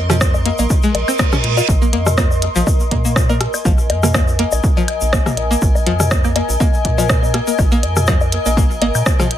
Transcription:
Already playing: analog synth bass F2, ambient pad A#4 D#5 C6
0.10 synth pluck F3, cross-stick, mid tom, shaker
0.21 kick, cross-stick, shaker
0.34 low woodblock, shaker
0.46 synth pluck A#3, closed hi-hat
0.58 analog synth bass A#1, synth pluck A#3, low woodblock, shaker
0.70 kick, reverse cymbal, shaker
0.83 synth pluck G#3, shaker
0.95 analog synth bass A#1, closed hi-hat, low woodblock
1.08 synth pluck C4, high woodblock, shaker
1.19 synth pluck A#3, kick, cross-stick, low woodblock, shaker
1.32 synth pluck C#4, cross-stick, mid tom, shaker
1.44 analog synth bass A#2, closed hi-hat
1.57 synth pluck F4, low woodblock, shaker
1.68 analog synth bass A#1, kick, low woodblock, shaker
1.82 synth pluck A#3, shaker
1.93 analog synth bass F2, synth pluck A#3, closed hi-hat
2.06 cross-stick, mid tom, low woodblock, shaker
2.15 synth pluck A#3, ambient pad G#5, kick, cross-stick, high woodblock, shaker
2.31 low woodblock, shaker
2.42 closed hi-hat
2.56 analog synth bass A#1, synth pluck F3, shaker
2.67 kick, low woodblock, shaker
2.80 shaker
2.91 analog synth bass A#2, synth pluck A#3, kick, closed hi-hat, low woodblock
3.05 synth pluck A#3, shaker
3.16 kick, cross-stick, shaker
3.29 synth pluck A#3, low woodblock, shaker
3.41 cross-stick, closed hi-hat
3.54 high woodblock, low woodblock, shaker
3.65 analog synth bass A#1, synth pluck F3, kick, shaker
3.78 shaker
3.90 analog synth bass F2, closed hi-hat, low woodblock
4.03 synth pluck A#3, cross-stick, mid tom, shaker
4.14 synth pluck A#3, kick, cross-stick, low woodblock, shaker
4.28 shaker
4.39 synth pluck A#3, closed hi-hat
4.52 analog synth bass A#1, low woodblock, shaker
4.64 kick, shaker
4.77 synth pluck F3, low woodblock, shaker
4.88 closed hi-hat, high woodblock
5.01 analog synth bass A#1, shaker
5.13 synth pluck A#3, kick, cross-stick, low woodblock, shaker
5.26 synth pluck A#3, cross-stick, mid tom, shaker
5.37 closed hi-hat, low woodblock
5.51 synth pluck A#3, shaker
5.62 analog synth bass A#1, kick, shaker
5.75 low woodblock, shaker
5.86 analog synth bass F2, synth pluck F3, closed hi-hat
6.00 cross-stick, mid tom, low woodblock, shaker
6.11 kick, cross-stick, shaker
6.24 synth pluck A#3, high woodblock, shaker
6.36 synth pluck A#3, closed hi-hat, low woodblock
6.49 analog synth bass A#1, shaker
6.60 synth pluck A#3, kick, low woodblock, shaker
6.74 shaker
6.85 analog synth bass A#2, kick, closed hi-hat
6.98 synth pluck F3, low woodblock, shaker
7.09 kick, cross-stick, shaker
7.23 low woodblock, shaker
7.34 synth pluck A#3, cross-stick, closed hi-hat
7.47 synth pluck A#3, shaker
7.58 analog synth bass A#1, kick, high woodblock, low woodblock, shaker
7.72 synth pluck A#3, shaker
7.83 analog synth bass F2, closed hi-hat, low woodblock
7.96 cross-stick, mid tom, shaker
8.07 synth pluck F3, kick, cross-stick, shaker
8.21 low woodblock, shaker
8.32 closed hi-hat
8.46 analog synth bass A#1, synth pluck A#3, low woodblock, shaker
8.57 synth pluck A#3, kick, shaker
8.71 shaker
8.82 analog synth bass G#1, synth pluck A#3, closed hi-hat, low woodblock
8.95 analog synth bass A#2, high woodblock, shaker
9.06 kick, cross-stick, low woodblock, shaker
9.20 synth pluck F3, cross-stick, mid tom, shaker
9.31 closed hi-hat

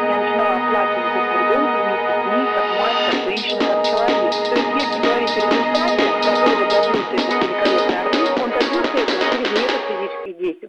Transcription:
Already playing: ambient pad B3 G#4 A#4 F#5, horn section B3 G#4 A#4 D#5, string section B3 G#4 D#5 A#5
2.18 reverse cymbal
3.13 string section B3, ambient pad B3 G#4 A#4 D#5, horn section B3 G#4 A#4 D#5, snare, closed hi-hat, tambourine, riser
3.37 string section A#5, open hi-hat, tambourine
3.50 horn section B3 G#4 A#4 D#5, closed hi-hat, tambourine
3.60 string section G#4, snare, closed hi-hat, tambourine
3.84 open hi-hat, tambourine
3.97 closed hi-hat, tambourine
4.08 snare, closed hi-hat, tambourine
4.12 string section D#5
4.32 horn section B3 G#4 A#4 D#5, open hi-hat, tambourine
4.45 closed hi-hat, tambourine
4.56 snare, closed hi-hat, tambourine
4.69 horn section B3 G#4 A#4 D#5
4.80 open hi-hat, tambourine
4.92 closed hi-hat, tambourine
5.03 horn section B3 G#4 A#4 D#5, snare, closed hi-hat, tambourine
5.27 open hi-hat, tambourine
5.40 horn section B3 G#4 A#4 D#5, closed hi-hat, tambourine
5.51 snare, closed hi-hat, tambourine
5.75 open hi-hat, tambourine
5.88 closed hi-hat, tambourine
5.99 snare, closed hi-hat, tambourine
6.11 horn section B3 G#4 A#4 D#5
6.22 open hi-hat, tambourine
6.35 closed hi-hat, tambourine
6.46 snare, closed hi-hat, tambourine
6.70 open hi-hat, tambourine
6.83 closed hi-hat, tambourine
6.94 horn section B3 G#4 A#4 D#5, ambient pad C#5, kick, snare, closed hi-hat, tambourine
7.18 snare, open hi-hat, tambourine
7.31 horn section B3 G#4 A#4 D#5, closed hi-hat, tambourine
7.41 kick, snare, closed hi-hat, tambourine
7.65 snare, open hi-hat, tambourine
7.78 closed hi-hat, tambourine
7.88 string section C#5, kick, snare, closed hi-hat, tambourine
8.13 horn section B3 G#4 A#4 D#5, snare, open hi-hat, tambourine
8.26 closed hi-hat, tambourine
8.37 kick, snare, closed hi-hat, tambourine
8.50 horn section B3 G#4 A#4 D#5
8.60 snare, open hi-hat, tambourine
8.73 closed hi-hat, tambourine
8.84 horn section B3 G#4 A#4 D#5, kick, snare, closed hi-hat, tambourine
8.97 snare
9.08 snare, open hi-hat, tambourine
9.21 horn section B3 G#4 A#4 D#5, snare, closed hi-hat, tambourine
9.32 kick, snare, closed hi-hat
9.45 snare
9.56 snare, open hi-hat, tambourine
9.69 snare, closed hi-hat, tambourine

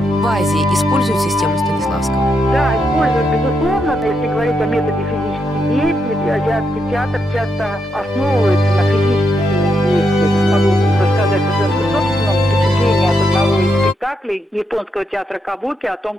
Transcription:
Already playing: double bass section G1, cello section G2, viola section G3
0.08 violin section D4 D5, flute section B5
1.38 flute section A5
1.85 double bass section C2, cello section C2, viola section G3, violin section E4 C5, flute section G5
2.80 cello section D2, double bass section D2, viola section D3, flute section F#5
3.80 double bass section G1, cello section G2, violin section D4 B4, flute section F#5
4.82 violin section B4, flute section G5
6.35 violin section C5
6.88 violin section D5
7.96 double bass section G1, cello section G2, viola section G3 D4, violin section G4 B4 D5
8.94 violin section B4
9.41 violin section E5
9.66 violin section G5
9.89 viola section B3, violin section F#5
10.35 viola section E4
10.80 viola section D3 D4, violin section G4 B4 G5
11.51 violin section B5
11.73 double bass section G1, cello section G2, viola section E3 C4, violin section E4 C5 A5
12.64 viola section G3 E4, violin section E4 B5
12.87 violin section A5
13.10 violin section B5
13.34 violin section D6
13.56 viola section G3, violin section G4 C5 C6

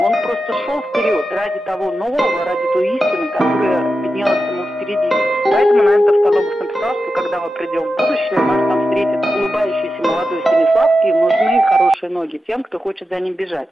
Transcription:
Already playing: upright piano F3 D#4 G4 A4 D6
0.13 clean electric guitar D#5
0.52 clean electric guitar C5
0.95 clean electric guitar D#5
2.19 clean electric guitar C5
3.01 clean electric guitar D#5
3.39 upright piano C3 E4 A#4 G5 D6
4.27 clean electric guitar D#5
5.11 clean electric guitar C5
5.45 clean electric guitar G4
5.51 clean electric guitar G#4
6.33 clean electric guitar A#4
6.75 clean electric guitar C5
7.17 clean electric guitar C5
7.99 clean electric guitar D#5
8.37 upright piano C3 E4 G4 A#4 D6
9.23 clean electric guitar D#5
10.04 clean electric guitar C5
10.46 clean electric guitar E5
11.30 clean electric guitar G5
11.72 clean electric guitar G5

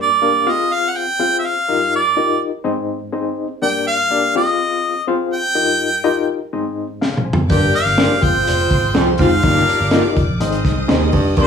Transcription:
Already playing: reed electric piano G2
0.02 harmonica D5
0.22 reed electric piano A#3 D4 G4 A#4 F5
0.47 reed electric piano C4 F4 G4 C5 F5, harmonica D#5
0.73 harmonica F5
0.89 harmonica F#5
0.97 harmonica G5
1.19 reed electric piano C4 F4 G#4 C5 F5
1.39 harmonica E5
1.46 harmonica F5
1.68 reed electric piano G2 D#4 F4 G4 A#4 D#5
1.96 harmonica D5
2.17 reed electric piano D#4 F4 G4 A#4 D#5
2.64 reed electric piano G#2 C4 D#4 G#4 C5 D#5
3.13 reed electric piano C4 D#4 G#4 C5 D#5
3.62 reed electric piano G2 A#3 D4 G4 A#4 D5, harmonica G5
3.87 harmonica F5
4.10 reed electric piano A#3 D4 G4 A#4 D5
4.35 reed electric piano C4 F4 G4 C5 F5, harmonica D#5
5.07 reed electric piano C4 F4 G#4 C5 F5
5.33 harmonica G5
5.55 reed electric piano G2 D#4 F4 G4 A#4 D#5
6.04 reed electric piano D#4 F4 G4 A#4 D#5
6.53 reed electric piano G#2 C4 D#4 G#4 C5 D#5
7.02 reed electric piano G#4 F5, snare
7.17 mid tom
7.25 reed electric piano C5 G#5
7.33 floor tom
7.50 fingered electric bass G1, baritone saxophone G2, reed electric piano G2 A#3 D4 G4 A#4 D5, horn section A#3 D4 G4 A#4, violin section D5 D6, harmonica G5, glockenspiel G6, kick, closed hi-hat
7.74 harmonica F5, glockenspiel F6, closed hi-hat
7.86 fingered electric bass G1, closed hi-hat
7.98 reed electric piano A#3 D4 G4 A#4 C5, clean electric guitar D4 G4 A#4 D5, snare, closed hi-hat
8.21 fingered electric bass F1, reed electric piano C4 F4 G#4 C5 F5, horn section C4 F4 G#4 C5, violin section C5 C6, harmonica G5, glockenspiel G6, kick, closed hi-hat
8.35 fingered electric bass G#1
8.47 fingered electric bass F1, closed hi-hat
8.58 closed hi-hat
8.71 fingered electric bass G#1, kick, closed hi-hat
8.94 fingered electric bass C2, baritone saxophone F2, reed electric piano C4 F4 G#4 C5 G5, clean electric guitar C4 F4 G#4 C5, snare, closed hi-hat
9.18 fingered electric bass F1, baritone saxophone G#2, clean electric guitar C4 F4 G#4 C5, harmonica F5, glockenspiel F6, kick, closed hi-hat
9.43 fingered electric bass G1, baritone saxophone D#2, reed electric piano G2 D#4 F4 G4 A#4 F5, horn section D4 G4 A#4 D5, violin section D5 D6, kick, closed hi-hat
9.56 snare
9.68 closed hi-hat
9.80 fingered electric bass G1, closed hi-hat
9.91 clean electric guitar A#3 F4 G4 D#5, reed electric piano D#4 F4 G4 A#4 D#5, snare, closed hi-hat
10.16 fingered electric bass F1, kick, closed hi-hat
10.29 fingered electric bass A#1
10.41 fingered electric bass G#1, reed electric piano G#2 C4 D#4 G#4 C5 D#5, horn section C4 D#4 G#4 C5, violin section D#5 D#6, closed hi-hat
10.52 closed hi-hat
10.65 fingered electric bass C2, kick, snare, closed hi-hat
10.88 baritone saxophone D#2, fingered electric bass D#2, reed electric piano C4 D#4 G#4 C5 D#5, clean electric guitar D#4 G#4 C5 D#5, snare, closed hi-hat
11.12 fingered electric bass F1, baritone saxophone G2, kick, open hi-hat
11.37 fingered electric bass G1, baritone saxophone G2, reed electric piano G2 A#3 D4 G4 A#4 D5, horn section A#3 D4 G4 A#4, violin section G5 G6, glockenspiel C6, kick, closed hi-hat
11.42 harmonica C5

